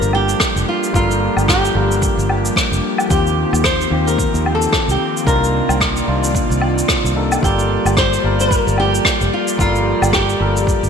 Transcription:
0.00 0.34 G1 medium
0.00 5.23 F3 medium
0.00 0.93 G3 medium
0.00 10.89 A#3 medium
0.00 3.07 D4 medium
0.00 0.94 F4 medium
0.00 5.23 G4 medium
0.00 0.95 A4 medium
0.00 0.14 A#4 medium
0.00 0.96 A#4 medium
0.00 0.92 A5 medium
0.00 shaker medium
0.13 0.64 G4 medium
0.13 low woodblock soft
0.29 shaker medium
0.40 kick medium
0.40 cross-stick medium
0.40 shaker medium
0.56 0.63 F1 medium
0.56 shaker soft
0.69 0.94 F4 medium
0.84 shaker medium
0.93 1.28 G1 medium
0.93 1.72 G3 medium
0.93 1.72 F4 medium
0.93 1.51 F4 medium
0.93 1.73 A4 medium
0.93 1.73 A#4 medium
0.93 kick loud
0.93 shaker medium
1.11 shaker soft
1.37 1.69 G1 medium
1.37 low woodblock medium
1.37 shaker medium
1.48 2.80 G4 medium
1.48 kick loud
1.48 cross-stick medium
1.48 shaker medium
1.65 shaker soft
1.74 2.09 G1 medium
1.74 3.07 G3 medium
1.74 3.07 F4 medium
1.74 3.08 A4 medium
1.74 3.09 A#4 medium
1.91 shaker medium
2.02 kick loud
2.02 shaker medium
2.17 2.49 G1 medium
2.17 shaker soft
2.29 low woodblock medium
2.45 shaker medium
2.56 kick loud
2.56 cross-stick medium
2.56 shaker medium
2.72 2.79 F1 medium
2.72 shaker soft
2.98 low woodblock medium
2.98 shaker medium
3.09 3.44 D#2 medium
3.09 3.88 D#3 medium
3.09 3.88 C4 medium
3.09 7.39 C4 medium
3.09 5.24 D#4 medium
3.09 3.89 F4 medium
3.09 3.61 G4 medium
3.09 3.89 G4 medium
3.09 kick loud
3.09 shaker medium
3.27 shaker soft
3.53 3.85 D#2 medium
3.53 low woodblock soft
3.53 shaker medium
3.64 4.04 C5 loud
3.64 kick loud
3.64 cross-stick loud
3.64 shaker medium
3.81 shaker soft
3.90 4.25 D#2 medium
3.90 5.23 D#3 medium
3.90 5.24 C4 medium
3.90 5.24 F4 medium
3.90 5.25 G4 medium
4.07 4.43 A#4 loud
4.07 shaker medium
4.18 kick loud
4.18 shaker medium
4.34 4.66 D#2 medium
4.34 shaker soft
4.46 low woodblock medium
4.55 4.91 A4 medium
4.62 shaker medium
4.73 kick loud
4.73 cross-stick medium
4.73 shaker medium
4.88 4.95 C2 medium
4.88 5.26 G4 medium
4.88 shaker medium
5.17 shaker medium
5.25 5.60 C2 medium
5.25 6.04 C3 medium
5.25 7.41 D#3 medium
5.25 6.05 A#3 medium
5.25 6.05 D4 medium
5.25 6.05 D#4 medium
5.25 7.41 F4 medium
5.25 6.06 F4 medium
5.25 6.31 A#4 medium
5.25 10.89 D5 medium
5.25 kick loud
5.25 shaker medium
5.44 shaker soft
5.69 6.01 C2 medium
5.69 low woodblock medium
5.69 shaker medium
5.81 kick loud
5.81 cross-stick medium
5.81 shaker medium
5.97 shaker medium
6.06 6.41 C2 medium
6.06 7.13 C3 medium
6.06 7.13 A#3 medium
6.06 7.13 D4 medium
6.06 7.14 D#4 medium
6.06 7.14 F4 medium
6.24 shaker medium
6.35 kick loud
6.35 shaker medium
6.50 6.82 C2 medium
6.50 shaker medium
6.61 low woodblock medium
6.78 shaker medium
6.88 kick loud
6.88 cross-stick medium
6.88 shaker medium
7.04 7.36 C2 medium
7.04 shaker soft
7.15 7.40 C3 medium
7.15 7.40 A#3 medium
7.15 7.40 D4 medium
7.15 7.40 D#4 medium
7.15 7.41 A4 medium
7.32 low woodblock medium
7.32 shaker medium
7.41 7.76 G1 medium
7.41 10.89 F3 medium
7.41 8.20 G3 medium
7.41 8.21 F4 medium
7.41 10.89 G4 medium
7.41 7.98 G4 medium
7.41 8.22 A4 medium
7.41 8.22 A#4 medium
7.41 kick loud
7.41 shaker medium
7.59 shaker soft
7.85 8.17 G1 medium
7.85 low woodblock medium
7.85 shaker medium
7.97 8.37 C5 loud
7.97 kick loud
7.97 cross-stick medium
7.97 shaker medium
8.13 shaker medium
8.22 8.58 G1 medium
8.22 9.56 G3 medium
8.22 9.56 F4 medium
8.22 9.57 A#4 medium
8.22 9.57 A5 medium
8.40 8.79 A#4 loud
8.40 shaker medium
8.51 kick medium
8.51 shaker medium
8.67 8.99 G1 medium
8.67 shaker soft
8.78 9.35 G4 medium
8.78 low woodblock soft
8.95 shaker medium
9.05 kick medium
9.05 cross-stick medium
9.05 shaker medium
9.21 9.28 F1 medium
9.21 shaker soft
9.34 9.59 F4 medium
9.48 shaker medium
9.58 9.93 G1 medium
9.58 10.37 G3 medium
9.58 10.37 F4 medium
9.58 10.15 F4 medium
9.58 10.38 A4 medium
9.58 10.38 A#4 medium
9.58 kick loud
9.58 shaker medium
9.76 shaker soft
10.02 10.34 G1 medium
10.02 low woodblock medium
10.02 shaker medium
10.13 10.89 G4 medium
10.13 kick medium
10.13 cross-stick medium
10.13 shaker medium
10.30 shaker soft
10.39 10.74 G1 medium
10.39 10.89 G3 medium
10.39 10.89 F4 medium
10.39 10.89 A4 medium
10.39 10.89 A#4 medium
10.57 shaker medium
10.67 kick loud
10.67 shaker medium
10.83 10.89 G1 medium
10.83 shaker soft

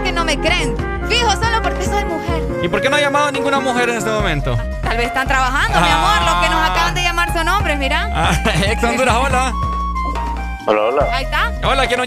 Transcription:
0.00 0.44 F1 loud
0.00 0.15 F2 loud
0.00 0.58 D#3 medium
0.00 0.36 F3 medium
0.00 0.15 G#3 medium
0.00 0.81 C4 loud
0.00 0.10 G#4 medium
0.05 cajon slap loud
0.15 0.79 G#3 medium
0.15 0.32 G4 medium
0.36 0.79 F3 medium
0.36 0.53 G#4 medium
0.36 cajon slap soft
0.48 0.70 F1 loud
0.48 cajon bass loud
0.58 0.79 D#3 medium
0.58 0.74 A#4 medium
0.58 cajon slap soft
0.69 0.79 G#1 loud
0.79 1.23 A#1 loud
0.79 1.85 A#2 loud
0.79 0.95 G4 loud
0.79 cajon bass loud
1.00 2.07 C#3 medium
1.00 1.40 F4 medium
1.00 cajon slap soft
1.22 1.34 C#2 loud
1.22 2.05 F3 medium
1.22 cajon slap soft
1.33 1.42 A#1 loud
1.43 1.84 A#1 loud
1.43 1.83 G4 medium
1.43 cajon bass medium
1.64 2.70 C#4 loud
1.64 cajon slap loud
1.76 cajon slap loud
1.85 2.06 A#1 loud
1.85 2.92 A#3 medium
1.85 2.26 G#4 medium
1.85 cajon bass medium
1.97 cajon slap medium
2.07 2.91 F3 medium
2.07 cajon slap soft
2.28 2.49 A#1 loud
2.28 2.69 C#3 medium
2.28 2.44 A#4 medium
2.28 cajon bass medium
2.49 3.56 A#2 medium
2.49 2.66 C5 loud
2.49 cajon slap soft
2.71 3.77 C#3 medium
2.71 3.11 C#5 medium
2.92 3.75 F3 medium
2.92 cajon slap medium
3.13 3.30 C5 medium
3.13 cajon slap soft
3.34 4.19 C#4 medium
3.34 3.51 A#4 loud
3.34 cajon slap loud
3.46 cajon slap loud
3.55 4.19 A#3 medium
3.55 3.96 G4 medium
3.55 cajon slap medium
3.77 4.19 F3 medium
3.77 cajon slap soft
3.98 4.20 C#3 medium
3.98 4.15 F4 medium
3.98 cajon slap soft
4.19 4.63 F1 loud
4.19 4.36 F5 loud
4.19 cajon bass loud
4.41 4.81 D#5 medium
4.41 cajon slap soft
4.62 4.75 C2 loud
4.62 cajon slap soft
4.73 4.83 F1 medium
4.83 5.04 F1 loud
4.83 5.24 F5 medium
4.83 cajon bass loud
5.05 cajon slap loud
5.16 cajon slap loud
5.26 5.67 F1 loud
5.26 5.49 G5 medium
5.26 cajon bass medium
5.37 cajon slap medium
5.47 cajon slap soft
5.68 5.89 F1 loud
5.68 5.85 G#5 medium
5.68 cajon bass medium
5.90 6.12 F1 loud
5.90 6.06 A#5 loud
5.90 cajon bass loud
6.11 6.22 C2 loud
6.11 6.51 C6 medium
6.11 cajon slap soft
6.22 7.25 F1 loud
6.22 cajon bass medium
6.32 cajon slap soft
6.53 6.70 A#5 medium
6.53 cajon slap soft
6.75 6.91 G#5 medium
6.75 cajon slap loud
6.86 cajon slap loud
6.96 7.13 G5 medium
6.96 cajon slap soft
7.17 7.34 G#5 medium
7.17 cajon slap soft
7.29 7.51 F1 loud
7.29 cajon bass medium
7.39 7.55 A#5 medium
7.39 cajon slap soft
7.50 7.59 G#1 loud
7.60 8.04 A#1 loud
7.60 7.76 G5 loud
7.60 cajon bass loud
7.81 8.21 F5 medium
7.81 cajon slap soft
8.02 8.15 C#2 loud
8.02 cajon slap soft
8.14 8.23 A#1 medium
8.24 8.65 A#1 loud
8.24 8.64 G5 medium
8.24 cajon bass loud
8.45 cajon slap loud
8.56 cajon slap loud
8.66 8.87 A#1 loud
8.66 9.06 G#5 medium
8.66 cajon bass medium
8.78 cajon slap medium
8.88 cajon slap soft
9.09 9.29 A#1 loud
9.09 9.25 A#5 medium
9.09 cajon bass medium
9.30 9.61 A#1 loud
9.30 9.46 C6 loud
9.30 cajon bass loud
9.51 9.91 C#6 medium
9.63 10.54 A#1 loud
9.63 cajon bass medium
9.73 cajon slap medium
9.94 10.10 C6 medium
9.94 cajon slap soft
10.15 10.31 A#5 medium
10.15 cajon slap loud
10.27 cajon slap loud
10.36 10.76 G5 medium
10.36 cajon slap medium
10.79 10.95 F5 medium
11.00 11.44 F1 loud
11.00 11.17 F5 loud
11.00 cajon bass loud
11.22 11.62 D#5 medium
11.22 cajon slap soft
11.43 11.56 C2 loud
11.43 cajon slap soft
11.54 11.64 F1 loud
11.64 11.85 F1 loud
11.64 12.04 F5 medium
11.64 cajon bass loud
11.85 cajon slap loud
11.97 cajon slap loud

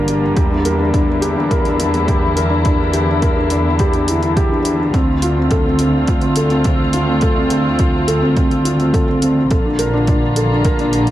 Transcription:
0.00 0.34 G1 medium
0.00 9.47 D3 medium
0.00 4.90 G3 medium
0.00 4.90 A#3 medium
0.00 0.08 D4 medium
0.00 0.33 F4 medium
0.00 0.36 G4 medium
0.00 0.38 A#4 medium
0.08 0.22 D4 medium
0.08 closed hi-hat medium
0.36 4.91 E2 medium
0.36 4.90 E4 medium
0.36 0.50 G4 medium
0.36 kick loud
0.36 closed hi-hat soft
0.50 0.64 D4 medium
0.65 0.79 A#4 medium
0.65 closed hi-hat medium
0.79 0.92 D4 medium
0.93 1.07 D4 medium
0.93 kick medium
0.93 closed hi-hat soft
1.22 1.36 G4 medium
1.22 closed hi-hat medium
1.36 1.50 D4 medium
1.51 1.64 A#4 medium
1.51 kick medium
1.51 closed hi-hat soft
1.65 1.78 D4 medium
1.65 closed hi-hat soft
1.79 1.93 D4 medium
1.79 closed hi-hat medium
1.94 closed hi-hat soft
2.08 2.22 G4 medium
2.08 kick loud
2.08 closed hi-hat soft
2.22 2.36 D4 medium
2.36 2.50 A#4 medium
2.36 closed hi-hat medium
2.50 2.63 D4 medium
2.64 2.78 D4 medium
2.64 kick medium
2.64 closed hi-hat soft
2.93 3.07 G4 medium
2.93 closed hi-hat medium
3.08 3.22 D4 medium
3.22 3.36 A#4 medium
3.22 kick medium
3.22 closed hi-hat soft
3.36 3.50 D4 medium
3.50 3.65 D4 medium
3.50 closed hi-hat medium
3.79 3.94 G4 medium
3.79 kick medium
3.79 closed hi-hat soft
3.93 4.08 D4 medium
3.93 closed hi-hat soft
4.08 4.16 E4 medium
4.08 closed hi-hat medium
4.22 4.36 E4 medium
4.22 closed hi-hat soft
4.37 4.50 G4 medium
4.37 kick medium
4.37 closed hi-hat soft
4.51 4.59 D4 medium
4.65 4.78 D4 medium
4.65 closed hi-hat medium
4.79 4.93 D4 medium
4.93 9.48 D2 medium
4.93 9.47 A3 medium
4.93 5.07 C4 medium
4.93 9.47 C4 medium
4.93 9.47 F4 medium
4.93 kick loud
4.93 closed hi-hat soft
5.22 5.36 F4 medium
5.22 closed hi-hat medium
5.37 5.50 C4 medium
5.51 5.65 A4 medium
5.51 kick medium
5.51 closed hi-hat soft
5.66 5.78 C4 medium
5.79 5.93 C4 medium
5.79 closed hi-hat medium
6.07 6.22 F4 medium
6.07 kick medium
6.07 closed hi-hat soft
6.21 6.36 C4 medium
6.21 closed hi-hat soft
6.36 6.50 A4 medium
6.36 closed hi-hat medium
6.50 6.64 C4 medium
6.50 closed hi-hat soft
6.64 6.79 C4 medium
6.64 kick loud
6.64 closed hi-hat soft
6.93 7.08 F4 medium
6.93 closed hi-hat medium
7.08 7.22 C4 medium
7.21 7.36 A4 medium
7.21 kick medium
7.21 closed hi-hat soft
7.36 7.49 C4 medium
7.50 7.64 C4 medium
7.50 closed hi-hat medium
7.79 7.93 F4 medium
7.79 kick medium
7.79 closed hi-hat soft
7.94 8.08 C4 medium
8.08 8.22 A4 medium
8.08 closed hi-hat medium
8.22 8.35 C4 medium
8.37 8.50 C4 medium
8.37 kick medium
8.37 closed hi-hat soft
8.51 closed hi-hat soft
8.65 8.79 F4 medium
8.65 closed hi-hat medium
8.79 8.93 C4 medium
8.79 closed hi-hat soft
8.94 9.07 A4 medium
8.94 kick medium
8.94 closed hi-hat soft
9.08 9.21 C4 medium
9.22 9.36 C4 medium
9.22 closed hi-hat medium
9.51 11.11 A#1 medium
9.51 11.11 D3 medium
9.51 11.11 A#3 medium
9.51 11.11 F4 medium
9.51 9.64 A4 medium
9.51 kick medium
9.51 closed hi-hat soft
9.65 9.79 D4 medium
9.79 9.93 A#4 medium
9.79 closed hi-hat medium
9.93 10.07 D4 medium
10.07 10.22 D4 medium
10.07 kick medium
10.07 closed hi-hat soft
10.36 10.50 A4 medium
10.36 closed hi-hat soft
10.52 10.65 D4 medium
10.65 10.79 A#4 medium
10.65 kick medium
10.65 closed hi-hat soft
10.79 10.93 D4 medium
10.79 closed hi-hat soft
10.93 11.08 D4 medium
10.93 closed hi-hat medium
11.07 closed hi-hat soft

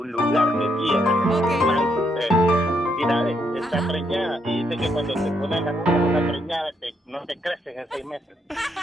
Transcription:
0.18 0.46 A#2 medium
0.18 0.47 D4 medium
0.18 0.35 D5 medium
0.18 0.36 D6 loud
0.36 0.86 D#5 medium
0.36 0.86 D#6 medium
0.54 0.82 A2 medium
0.54 0.83 C4 medium
0.89 1.17 G2 medium
0.89 1.18 A#3 medium
0.89 1.06 D5 medium
0.89 1.06 D6 medium
1.06 1.39 C5 medium
1.06 1.40 C6 medium
1.24 1.52 F2 medium
1.24 1.53 A3 medium
1.43 1.60 A#4 medium
1.43 1.60 A#5 medium
1.60 1.90 D#2 medium
1.60 1.81 G3 medium
1.60 1.77 C5 medium
1.60 1.77 C6 loud
1.78 2.27 A#4 medium
1.78 2.20 A#5 medium
1.96 2.15 D#3 medium
1.96 2.15 D#4 medium
1.96 2.16 G4 medium
2.30 2.60 F2 medium
2.30 2.51 A3 medium
2.30 2.47 A4 medium
2.30 2.48 A5 medium
2.48 2.82 D5 medium
2.48 2.82 D6 loud
2.66 2.86 D#3 medium
2.66 2.86 C4 soft
2.66 2.86 F4 medium
2.85 3.02 C5 soft
2.85 3.02 C6 medium
3.02 3.32 A#2 medium
3.02 3.23 D4 soft
3.02 5.12 A#4 medium
3.02 5.13 F5 medium
3.02 4.73 A#5 medium
3.38 3.57 D3 soft
3.38 3.58 A#3 soft
3.38 3.58 F4 soft
3.73 4.03 F2 medium
4.09 4.28 D3 soft
4.09 4.29 A#3 soft
4.09 4.29 F4 soft
4.45 4.75 A#2 medium
4.45 4.65 D4 soft
4.79 5.06 A1 medium
4.79 5.06 A2 medium
5.15 5.42 G1 medium
5.15 5.42 G2 medium
5.50 5.77 A1 medium
5.50 5.77 A2 medium
5.86 6.26 A#1 medium
5.86 6.26 F2 medium
5.86 6.26 F3 medium
5.86 6.26 A#3 medium
5.86 6.26 D4 medium
5.86 6.26 F4 medium

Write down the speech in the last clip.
un lugar que vieras. Esa Ok. man, eh, mira, ve, está Ajá. preñada y dice que cuando te ponen las uñas una preñada te- no te crecen en seis meses.